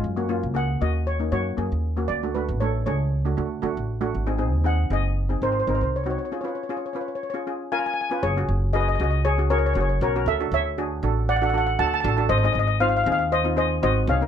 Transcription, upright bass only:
0.04 0.45 F#2 medium
0.43 0.78 C#2 medium
0.81 1.28 D#2 medium
1.32 1.56 F#2 medium
1.58 1.70 F#2 medium
1.72 2.06 D#2 medium
2.09 2.50 D2 medium
2.49 2.83 A1 medium
2.87 3.33 C#2 medium
3.38 3.61 D2 medium
3.63 3.75 D2 medium
3.77 4.11 A1 medium
4.15 4.53 G#1 medium
4.53 4.88 D#2 medium
4.90 5.37 F#1 medium
5.42 5.65 G#1 medium
5.67 5.79 G#1 medium
5.81 6.16 C2 medium
8.23 8.46 F#1 medium
8.49 8.95 F#1 medium
9.00 9.72 C#2 medium
9.75 9.99 F#1 medium
10.01 10.25 B1 loud
10.26 10.50 D2 medium
10.52 10.99 D2 medium
11.03 11.75 A1 medium
11.79 12.03 D2 loud
12.04 12.28 A1 loud
12.29 12.53 G#1 loud
12.55 13.02 G#1 medium
13.06 13.79 D#2 loud
13.83 14.06 G#1 loud
14.07 14.28 C2 loud

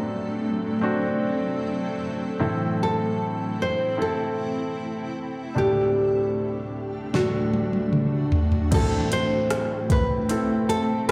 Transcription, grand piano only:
0.00 2.36 F#2 soft
0.00 2.36 F#3 soft
0.00 0.74 C4 medium
0.00 0.75 D4 medium
0.00 0.75 F#4 medium
0.81 2.32 C4 medium
0.81 2.32 D4 medium
0.81 2.33 F#4 medium
2.40 5.52 A2 medium
2.40 5.52 E3 medium
2.40 3.90 C4 medium
2.40 3.90 E4 medium
2.40 3.91 A4 medium
3.97 5.48 C4 medium
3.97 5.48 E4 soft
3.97 5.49 A4 medium
5.55 7.10 D2 soft
5.55 7.10 A2 soft
5.55 7.05 D4 medium
5.55 7.06 G4 medium
5.55 7.06 A4 medium
7.13 8.68 D2 soft
7.13 8.68 A2 soft
7.13 8.64 D4 medium
7.13 8.64 F#4 medium
7.13 8.64 A4 medium
8.71 11.11 A2 soft
8.71 11.11 E3 soft
8.71 10.21 C4 medium
8.71 10.22 E4 medium
8.71 10.22 A4 medium
10.29 11.11 C4 medium
10.29 11.11 E4 soft
10.29 11.11 A4 medium

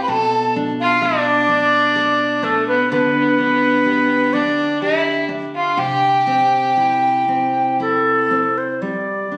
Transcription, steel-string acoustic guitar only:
0.00 0.18 C4 medium
0.08 2.91 B2 medium
0.56 1.48 D4 medium
1.02 1.95 A4 medium
1.49 2.42 D4 medium
1.96 3.85 A4 medium
2.43 3.38 D4 medium
2.92 5.79 D3 medium
3.38 4.33 D4 medium
3.86 4.82 G4 medium
4.34 5.27 D4 medium
4.82 6.77 G4 medium
5.29 5.88 D4 medium
5.77 8.82 C3 medium
6.27 7.27 C4 medium
6.77 7.79 E4 medium
7.28 8.30 C4 medium
7.80 8.92 E4 medium
8.31 8.91 C4 medium
8.82 9.37 G3 medium
9.32 9.37 D4 soft

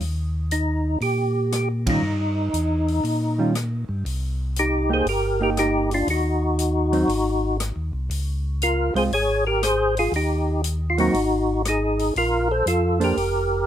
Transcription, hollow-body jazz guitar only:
1.86 2.01 D#3 soft
1.86 2.01 G3 soft
1.86 2.01 C#4 soft
1.86 2.02 F4 soft
3.38 3.53 D#3 medium
3.38 3.53 G3 medium
3.38 3.54 C#4 medium
3.38 3.54 F4 medium
4.90 5.05 A#3 medium
4.90 5.05 D#4 medium
4.90 5.05 G4 medium
5.41 6.05 A#3 medium
5.41 6.05 D#4 medium
5.41 6.05 G4 medium
6.92 7.07 F#3 medium
6.92 7.08 C4 medium
6.92 7.08 D#4 medium
8.95 9.10 G#3 medium
8.95 9.10 C4 medium
8.95 9.11 F4 medium
10.98 11.13 F#3 medium
10.98 11.13 A#3 medium
10.98 11.13 C4 medium
13.00 13.15 A#3 medium
13.00 13.15 D4 medium
13.00 13.16 A4 medium
13.00 13.16 C5 medium

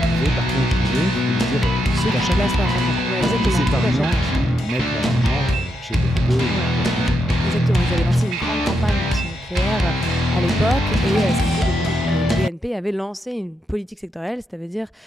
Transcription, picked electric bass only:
0.02 0.18 A1 loud
0.26 0.41 B1 loud
0.47 0.63 B1 loud
0.71 0.86 B1 loud
0.93 1.08 B1 medium
1.16 1.31 B2 medium
1.39 1.54 B1 loud
1.63 1.78 B1 loud
1.85 2.00 D#2 loud
2.08 2.23 A1 loud
2.31 2.46 B1 loud
2.54 2.69 B1 medium
2.76 2.91 B1 loud
2.98 3.13 B2 medium
3.21 3.36 B1 medium
3.44 3.59 B1 loud
3.66 3.81 D#2 loud
3.88 4.04 D#2 medium
4.12 4.33 E1 medium
4.35 4.56 E1 medium
4.79 5.00 D2 loud
5.00 5.23 E1 medium
5.25 5.47 C2 medium
5.94 6.15 E1 medium
6.16 6.37 E1 medium
6.38 6.81 E1 medium
6.84 7.05 B1 medium
7.07 7.28 E1 medium
7.30 7.51 E1 medium
7.52 7.74 E1 medium
7.74 7.96 E1 loud
7.97 8.19 E1 medium
8.42 8.64 D2 loud
8.65 8.87 E1 medium
8.88 9.10 C2 loud
9.57 9.99 C2 loud
10.01 10.44 E1 loud
10.47 10.69 F#1 loud
10.71 10.92 G1 loud
10.93 11.36 E1 loud
11.39 11.54 E1 medium
11.62 11.77 E1 loud
11.83 11.98 E1 loud
12.05 12.21 E2 loud
12.27 12.43 E1 loud

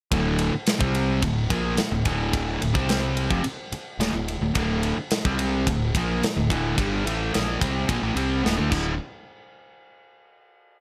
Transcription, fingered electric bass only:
0.13 0.51 D1 loud
0.55 muted fingered electric bass stroke soft
0.81 1.20 C2 loud
1.23 1.49 D1 medium
1.50 1.76 A#1 loud
1.79 muted fingered electric bass stroke soft
1.92 2.05 D1 medium
2.06 2.58 D1 medium
2.63 2.75 D1 medium
2.76 3.27 C2 loud
3.30 3.43 F1 medium
3.45 muted fingered electric bass stroke soft
3.72 muted fingered electric bass stroke soft
3.99 4.12 D1 loud
4.13 4.39 D1 medium
4.41 4.54 D1 medium
4.56 4.94 D1 medium
4.97 muted fingered electric bass stroke soft
5.26 5.64 C2 loud
5.67 5.93 D1 medium
5.95 6.20 A#1 loud
6.23 muted fingered electric bass stroke soft
6.37 6.49 D1 medium
6.51 6.76 D1 loud
6.78 7.04 G1 medium
7.06 7.32 A1 loud
7.35 7.60 A#1 loud
7.62 7.87 C2 loud
7.89 8.01 A#1 medium
8.02 8.15 A1 medium
8.16 8.42 C2 medium
8.45 8.57 D1 loud
8.59 8.71 D2 medium
8.72 8.98 D1 loud

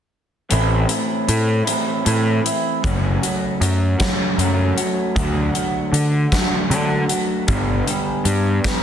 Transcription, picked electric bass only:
0.52 0.84 A1 medium
1.29 1.61 A2 medium
2.06 2.39 A2 medium
2.84 3.17 F#1 medium
3.61 3.94 F#2 medium
4.38 4.71 F#2 medium
5.16 5.49 D2 medium
5.92 6.26 D3 medium
6.70 7.03 D3 medium
7.48 7.81 G1 loud
8.25 8.58 G2 medium

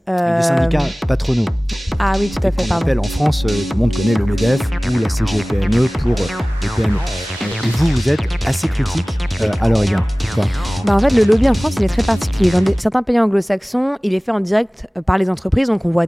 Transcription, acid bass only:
4.16 4.25 F#2 medium
4.27 4.33 A2 medium
4.60 4.67 A2 loud
4.72 4.78 F3 loud
4.83 4.89 F#2 loud
4.94 4.98 F#2 medium
5.05 5.15 F#2 medium
5.17 5.29 A2 medium
5.28 5.37 F2 loud
5.39 5.43 F#2 loud
5.62 5.68 F3 loud
5.72 5.79 F#2 loud
5.84 5.88 F#2 medium
5.95 6.08 F#1 medium
6.06 6.19 F#3 medium
6.17 6.27 F2 loud
6.29 6.41 F#3 medium
6.40 6.46 F#2 medium
6.62 6.75 A2 medium
6.74 6.77 F#2 medium
6.84 6.98 F#2 medium
6.96 7.08 F#3 medium
7.07 7.20 F2 loud
7.18 7.24 F#2 medium
7.29 7.35 F#2 medium
7.41 7.47 F#3 medium
7.51 7.61 A2 loud
7.63 7.67 C#3 loud
7.74 7.83 F#2 medium
7.86 7.91 A2 medium
8.19 8.25 A2 loud
8.30 8.36 F3 loud
8.41 8.47 F#2 loud
8.53 8.56 F#2 medium
8.63 8.73 F#2 medium
8.75 8.87 A2 medium
8.86 8.95 F2 loud
8.97 9.01 F#2 loud
9.20 9.26 F3 loud
9.31 9.37 F#2 loud
9.42 9.46 F#2 medium
9.53 9.66 F#1 medium
9.65 9.77 F#3 medium
9.75 9.85 F2 loud
9.87 9.99 F#3 medium
9.98 10.04 F#2 medium
10.20 10.33 A2 medium
10.32 10.35 F#2 medium
10.42 10.56 F#2 medium
10.54 10.66 F#3 medium
10.65 10.78 F2 loud
10.77 10.82 F#2 medium
10.87 10.94 F#2 medium
10.99 11.05 F#3 medium
11.10 11.19 A2 loud
11.21 11.25 C#3 loud
11.32 11.42 F#2 medium
11.44 11.50 A2 medium
11.77 11.83 A2 loud
11.88 11.94 F3 loud
11.99 12.06 F#2 loud
12.11 12.14 F#2 medium
12.22 12.31 F#2 medium
12.33 12.45 A2 medium
12.44 12.54 F2 loud
12.56 12.59 F#2 loud
12.78 12.82 F3 loud

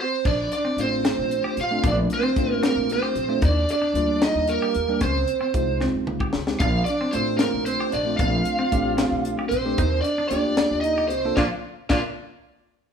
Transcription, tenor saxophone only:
0.03 0.26 C4 medium
0.30 0.53 D4 medium
0.57 0.79 D4 medium
0.83 1.56 C4 medium
1.62 1.85 F4 medium
1.91 2.01 D4 medium
2.18 2.64 C4 medium
2.68 2.90 A#3 medium
2.94 3.41 C4 medium
3.48 3.70 D4 medium
3.72 4.20 D4 medium
4.24 4.48 D#4 medium
4.50 4.99 A#3 medium
5.03 5.78 C4 medium
6.62 6.86 F4 medium
6.89 7.13 D4 medium
7.16 7.39 C4 medium
7.41 7.65 A#3 medium
7.66 7.91 C4 medium
7.91 8.17 D4 medium
8.20 9.48 F4 medium
9.48 9.99 C4 medium
10.03 10.29 D4 medium
10.30 10.80 D4 medium
10.84 11.09 D#4 medium
11.10 11.35 C4 medium
11.38 11.44 D4 loud
11.90 11.97 D4 medium

